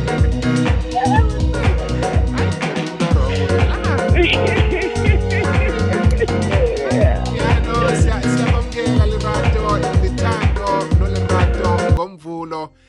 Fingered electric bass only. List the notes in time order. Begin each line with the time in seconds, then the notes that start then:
0.18 F#2
0.32 B2
0.43 B2
0.67 F#2
0.91 muted fingered electric bass stroke
1.05 B2
1.16 B1
1.54 B1
1.89 B1
2.13 F#2
2.27 B2
2.38 F#2
3.11 F#2
3.49 F#2
3.84 F#2
4.08 C#2
4.22 F#1
4.33 F#1
4.57 C#2
4.82 muted fingered electric bass stroke
4.95 F#1
5.06 F#2
5.44 F#2
5.79 F#2
6.04 C#2
6.17 F#1
6.28 F#1
6.52 C#2
6.77 muted fingered electric bass stroke
6.90 B2
7.01 B1
7.39 B1
7.75 B1
7.99 F#2
8.13 B2
8.23 B2
8.47 F#2
8.72 muted fingered electric bass stroke
8.86 B2
8.96 B1
9.34 B1
9.70 B1
9.94 F#2
10.08 B2
10.19 F#2
10.91 F#2
11.29 F#2
11.65 F#2
11.89 C#2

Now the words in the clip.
hayi ngitshela umuntu orongo ke la ya no siya- siyakwamukela lirato lithando nolerato ngomvulo.